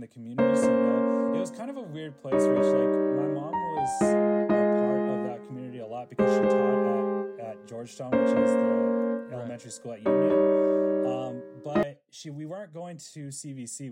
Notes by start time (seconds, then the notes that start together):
0.38 A#3 C#4 C5
0.62 A#3 C#4 C5
2.32 G3 D#4 C#5
2.56 G3 D#4 C#5
3.53 A#5
3.77 G5
4.01 G#3 F4 D#5
4.49 G#3 F4 D#5
6.19 G#3 G4 C5
6.43 G#3 G4 C5
8.12 A#3 C#4 C5
8.36 A#3 C#4 C5
10.06 G3 D#4 C#5
10.30 G3 D#4 C#5
11.75 G#3 F4 D#5